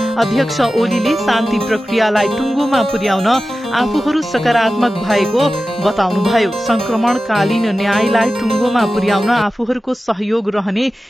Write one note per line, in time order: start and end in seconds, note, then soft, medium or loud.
0.00 0.12 A3 medium
0.00 0.11 C5 medium
0.22 0.35 D3 medium
0.22 0.39 G4 medium
0.36 0.49 D#3 medium
0.49 0.67 D3 medium
0.49 0.63 A4 medium
0.64 0.81 A#4 medium
0.78 0.95 F#3 medium
0.91 1.05 C5 medium
1.05 1.19 G3 medium
1.05 1.59 D5 medium
1.19 1.32 G#3 medium
1.33 1.46 A#3 medium
1.46 1.60 G#3 medium
1.61 1.78 C4 loud
1.61 2.15 D#5 medium
1.88 2.06 G3 medium
2.16 2.31 G#3 medium
2.16 2.72 C5 medium
2.31 2.49 A#3 medium
2.60 2.74 C4 medium
2.74 3.31 C#4 medium
2.74 2.88 C#5 medium
2.89 3.03 D#5 medium
3.04 3.18 F5 medium
3.19 3.33 G#5 medium
3.34 3.48 D#4 medium
3.34 4.77 G5 medium
3.49 3.63 C4 medium
3.64 3.78 A#3 medium
3.79 3.93 G#3 medium
3.94 4.12 G3 medium
4.22 4.36 F3 medium
4.37 4.51 D#3 medium
4.52 4.66 A#3 medium
4.66 4.80 G#3 medium
4.81 4.95 G3 medium
4.95 5.10 F3 medium
5.10 5.28 G#3 medium
5.10 5.24 C5 medium
5.25 5.39 D#5 medium
5.39 5.57 D#3 medium
5.39 5.53 C#5 medium
5.53 6.22 C5 medium
5.67 5.81 F3 medium
5.82 5.99 G3 medium
6.10 6.24 G#3 medium
6.25 6.78 A#3 loud
6.25 6.42 A#4 medium
6.52 6.66 C5 medium
6.66 6.79 C#5 medium
6.79 7.34 G3 loud
6.79 6.97 D#5 medium
7.07 7.25 C5 medium
7.35 7.49 D#3 loud
7.35 7.91 A#4 medium
7.50 7.67 F3 medium
7.78 7.92 G3 medium
7.92 8.49 G#3 loud
7.92 8.06 C5 medium
8.06 8.21 C#5 medium
8.21 8.35 C5 medium
8.35 8.50 A#4 medium
8.50 8.64 C4 medium
8.50 8.68 C5 medium
8.65 8.79 A#3 medium
8.79 8.93 G#3 medium
8.79 8.97 F#4 medium
8.94 9.08 F#3 medium
9.08 9.25 F3 medium
9.08 9.22 G#4 medium
9.22 9.40 A#4 medium
9.36 9.42 D#3 medium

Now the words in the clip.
अध्यक्ष ओलीले शान्ति प्रक्रियालाई टुंगोमा पुर्याउन आफूहरू सकारात्मक भएको बताउनुभयो। संक्रमणकालीन न्यायलाई टुंगोमा पुर्याउन आफूहरूको सहयोग रहने